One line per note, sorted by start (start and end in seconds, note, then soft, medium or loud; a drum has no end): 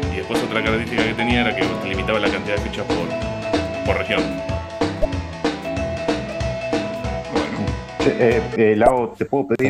0.00 0.22 E2 medium
0.00 0.64 E2 medium
0.00 0.21 A4 loud
0.00 0.15 C#5 medium
0.00 0.15 E5 medium
0.00 0.15 G5 loud
0.00 kick loud
0.00 ride medium
0.21 0.29 C#5 loud
0.21 0.30 E5 medium
0.21 0.30 A5 loud
0.21 ride medium
0.34 0.54 C#2 loud
0.34 0.54 E3 medium
0.34 0.54 G3 medium
0.34 0.55 C#4 medium
0.34 0.53 E4 loud
0.34 0.46 C#5 medium
0.34 0.47 F#5 loud
0.34 snare loud
0.34 ride medium
0.53 0.66 C#2 medium
0.53 0.67 C#4 medium
0.53 0.66 E4 medium
0.53 0.61 C#5 loud
0.53 0.62 E5 loud
0.53 0.62 A5 loud
0.53 ride medium
0.66 0.86 E1 loud
0.66 1.28 E2 medium
0.66 0.79 B4 loud
0.66 0.79 E5 loud
0.66 0.79 G#5 loud
0.66 kick loud
0.66 ride medium
0.87 0.94 B4 medium
0.87 0.94 E5 medium
0.87 0.95 F#5 medium
0.87 muted upright bass stroke medium
0.87 snare soft
0.87 ride medium
0.98 1.17 B1 medium
0.98 1.18 D3 medium
0.98 1.18 G#3 medium
0.98 1.19 B3 medium
0.98 1.19 E4 medium
0.98 1.10 B4 medium
0.98 1.11 E5 medium
0.98 1.11 G#5 loud
0.98 snare loud
0.98 ride medium
1.17 1.31 E4 medium
1.17 1.25 B4 medium
1.17 1.25 E5 medium
1.17 1.26 G#5 medium
1.17 1.30 G#5 loud
1.17 ride medium
1.22 1.31 B3 soft
1.29 1.49 B1 medium
1.29 1.92 B2 medium
1.29 1.42 B4 medium
1.29 1.43 E5 medium
1.29 1.50 F#5 medium
1.29 1.43 G#5 medium
1.29 kick loud
1.29 ride medium
1.50 1.57 B4 medium
1.50 1.58 E5 medium
1.50 1.63 E5 medium
1.50 1.58 G#5 medium
1.50 ride medium
1.61 1.82 G#1 medium
1.61 1.82 D3 medium
1.61 1.82 G#3 loud
1.61 1.82 B3 medium
1.61 1.82 E4 loud
1.61 1.75 B4 medium
1.61 1.82 C#5 medium
1.61 1.75 E5 medium
1.61 1.76 G#5 medium
1.61 snare loud
1.61 ride medium
1.82 1.95 B3 soft
1.82 1.94 E4 medium
1.82 1.89 B4 medium
1.82 1.95 E5 medium
1.82 1.90 E5 loud
1.82 1.90 F#5 loud
1.82 ride medium
1.93 2.13 B1 loud
1.93 2.56 E2 medium
1.93 2.06 B4 loud
1.93 2.14 C#5 loud
1.93 2.07 E5 medium
1.93 2.07 F#5 loud
1.93 kick loud
1.93 ride medium
2.14 2.77 G#4 loud
2.14 2.21 B4 medium
2.14 2.22 G#5 medium
2.14 ride medium
2.25 2.45 D2 medium
2.25 2.45 D3 medium
2.25 2.46 G#3 medium
2.25 2.46 B3 medium
2.25 2.44 E4 loud
2.25 2.39 E5 medium
2.25 2.40 F#5 medium
2.25 snare loud
2.25 ride medium
2.45 2.58 B3 soft
2.45 2.57 E4 medium
2.45 2.54 B4 medium
2.45 2.54 E5 medium
2.45 2.54 B5 loud
2.45 muted upright bass stroke medium
2.45 ride medium
2.57 2.76 B1 medium
2.57 3.19 B2 medium
2.57 2.70 B4 medium
2.57 2.71 E5 medium
2.57 2.71 G#5 loud
2.57 kick loud
2.57 ride medium
2.78 2.85 B4 medium
2.78 2.86 E5 medium
2.78 2.86 G#5 medium
2.78 muted upright bass stroke medium
2.78 ride medium
2.88 3.09 G#1 medium
2.88 3.09 D3 medium
2.88 3.09 G#3 medium
2.88 3.09 B3 medium
2.88 3.09 E4 loud
2.88 3.03 B4 medium
2.88 kick medium
2.88 snare loud
2.88 ride medium
2.92 3.03 G#5 loud
3.10 3.21 G#1 medium
3.10 3.22 B3 soft
3.10 3.21 E4 medium
3.10 3.18 B4 loud
3.10 3.21 E5 loud
3.10 3.18 E5 medium
3.10 3.19 B5 loud
3.10 ride medium
3.21 3.41 A1 loud
3.21 3.83 A2 medium
3.21 3.34 C#5 medium
3.21 3.42 E5 medium
3.21 3.34 E5 medium
3.21 3.35 A5 loud
3.21 kick loud
3.21 ride medium
3.42 3.49 C#5 medium
3.42 3.54 E5 medium
3.42 3.50 E5 medium
3.42 3.50 A5 medium
3.42 muted upright bass stroke medium
3.42 snare soft
3.42 ride medium
3.52 3.73 E2 medium
3.52 3.72 E3 medium
3.52 3.73 G3 medium
3.52 3.73 C#4 medium
3.52 3.72 E4 medium
3.52 3.66 E5 medium
3.52 3.74 E5 medium
3.52 3.66 G5 medium
3.52 snare loud
3.52 ride medium
3.73 3.86 C#4 soft
3.73 3.85 E4 medium
3.73 3.81 C#5 medium
3.73 3.81 E5 medium
3.73 3.86 E5 loud
3.73 3.82 B5 loud
3.73 ride medium
3.85 4.47 E2 medium
3.85 4.04 E2 medium
3.85 3.98 C#5 medium
3.85 3.98 E5 medium
3.85 4.06 E5 loud
3.85 3.99 A5 medium
3.85 kick loud
3.85 ride loud
4.05 4.13 C#5 medium
4.05 4.13 E5 medium
4.05 4.99 E5 medium
4.05 4.13 A5 medium
4.05 muted upright bass stroke medium
4.05 ride medium
4.17 4.36 C#2 medium
4.17 4.37 E3 medium
4.17 4.37 G3 medium
4.17 4.38 C#4 loud
4.17 4.37 E4 medium
4.17 4.29 E5 medium
4.17 4.30 A5 medium
4.17 snare loud
4.17 ride medium
4.37 4.50 C#4 medium
4.37 4.49 E4 medium
4.37 4.44 C#5 loud
4.37 4.44 E5 medium
4.37 4.45 A5 loud
4.37 muted upright bass stroke medium
4.37 ride medium
4.48 4.68 E2 loud
4.48 5.11 A2 medium
4.48 4.61 C#5 loud
4.48 4.62 E5 loud
4.48 4.62 A5 loud
4.48 kick loud
4.48 ride medium
4.68 4.76 C#5 medium
4.68 4.76 E5 medium
4.68 4.77 A5 medium
4.68 muted upright bass stroke medium
4.68 ride medium
4.80 5.00 G2 medium
4.80 5.00 E3 medium
4.80 5.01 G3 medium
4.80 5.01 C#4 medium
4.80 5.00 E4 medium
4.80 4.93 C#5 medium
4.80 4.93 E5 medium
4.80 4.94 A5 loud
4.80 snare loud
4.80 ride medium
5.01 5.13 C#4 soft
5.01 5.12 E4 medium
5.01 5.08 C#5 loud
5.01 5.08 E5 medium
5.01 5.09 A5 loud
5.01 ride medium
5.11 5.74 E2 medium
5.11 5.32 E2 medium
5.11 5.24 C#5 medium
5.11 5.25 E5 medium
5.11 5.25 A5 loud
5.11 kick loud
5.11 ride medium
5.31 5.39 C#5 medium
5.31 5.40 E5 medium
5.31 5.40 A5 medium
5.31 ride medium
5.43 5.64 C#2 medium
5.43 5.64 E3 loud
5.43 5.65 G3 medium
5.43 5.65 C#4 loud
5.43 5.64 E4 medium
5.43 5.56 C#5 medium
5.43 5.57 G5 loud
5.43 snare loud
5.43 ride medium
5.63 5.76 F#1 medium
5.63 5.77 C#4 soft
5.63 5.76 E4 medium
5.63 5.71 C#5 medium
5.63 5.72 E5 medium
5.63 5.76 E5 loud
5.63 5.72 G5 loud
5.63 ride medium
5.75 5.96 E1 loud
5.75 6.38 E2 medium
5.75 5.88 B4 loud
5.75 5.89 E5 medium
5.75 5.96 E5 loud
5.75 5.89 G#5 loud
5.75 kick loud
5.75 ride medium
5.95 6.03 B4 medium
5.95 6.08 E5 medium
5.95 6.04 G#5 medium
5.95 muted upright bass stroke medium
5.95 snare soft
5.95 ride medium
6.07 6.28 B1 medium
6.07 6.27 D3 medium
6.07 6.28 G#3 medium
6.07 6.28 B3 medium
6.07 6.27 E4 medium
6.07 6.28 E5 medium
6.07 6.21 G#5 medium
6.07 snare loud
6.07 ride medium
6.28 6.40 B3 soft
6.28 6.40 E4 medium
6.28 6.35 B4 loud
6.28 6.40 E5 medium
6.28 6.36 E5 medium
6.28 6.36 G#5 medium
6.28 muted upright bass stroke medium
6.28 ride medium
6.40 6.59 B1 medium
6.40 7.02 B2 medium
6.40 6.60 E5 loud
6.40 6.53 G#5 medium
6.40 kick loud
6.40 ride loud
6.60 6.67 B4 medium
6.60 6.68 E5 medium
6.60 7.54 E5 loud
6.60 6.68 G#5 medium
6.60 muted upright bass stroke medium
6.60 ride medium
6.71 6.91 G#1 medium
6.71 6.91 D3 medium
6.71 6.92 G#3 medium
6.71 6.92 B3 medium
6.71 6.91 E4 loud
6.71 6.84 E5 medium
6.71 snare loud
6.71 ride medium
6.92 7.05 B3 soft
6.92 7.04 E4 medium
6.92 6.99 B4 loud
6.92 7.00 E5 medium
6.92 7.00 B5 loud
6.92 muted upright bass stroke medium
6.92 ride medium
7.03 7.23 B1 loud
7.03 7.66 E2 medium
7.03 7.16 B4 loud
7.03 7.16 E5 loud
7.03 7.17 F#5 loud
7.03 kick loud
7.03 ride medium
7.23 7.31 B4 medium
7.23 7.32 E5 medium
7.23 7.32 G#5 loud
7.23 ride medium
7.35 7.55 D2 medium
7.35 7.55 D3 medium
7.35 7.56 G#3 medium
7.35 7.56 B3 medium
7.35 7.55 E4 medium
7.35 7.48 B4 medium
7.35 7.48 E5 medium
7.35 7.48 G#5 loud
7.35 snare loud
7.35 ride medium
7.55 7.68 B3 soft
7.55 7.67 E4 medium
7.55 7.62 B4 loud
7.55 7.63 E5 loud
7.55 7.63 G#5 loud
7.55 muted upright bass stroke medium
7.55 ride medium
7.66 7.87 B1 medium
7.66 8.30 B2 medium
7.66 7.79 B4 medium
7.66 7.80 E5 medium
7.66 7.80 B5 loud
7.66 kick loud
7.66 ride medium
7.87 7.94 B4 medium
7.87 7.95 E5 medium
7.87 7.95 F#5 loud
7.87 muted upright bass stroke medium
7.87 ride medium
7.98 8.18 G#1 medium
7.98 8.19 D3 medium
7.98 8.20 G#3 loud
7.98 8.20 B3 loud
7.98 8.19 E4 loud
7.98 8.11 B4 medium
7.98 8.12 B5 medium
7.98 kick medium
7.98 snare loud
7.98 ride medium
8.19 8.30 G#1 medium
8.19 8.32 B3 medium
8.19 8.31 E4 medium
8.19 8.27 B4 loud
8.19 8.27 E5 loud
8.19 8.28 G#5 loud
8.19 ride medium
8.30 8.50 B1 medium
8.30 8.56 B2 loud
8.30 8.43 B4 loud
8.30 8.44 D#5 loud
8.30 8.44 F#5 loud
8.30 kick loud
8.30 ride medium
8.51 8.56 B4 medium
8.51 8.56 B4 loud
8.51 8.56 D#5 medium
8.51 8.56 F#5 medium
8.51 ride medium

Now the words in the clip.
Y después otra característica que tenía era que te limitaba la cantidad de fichas por, por región. Bueno, Che, eh, eh, Lau, ¿te puedo pedir?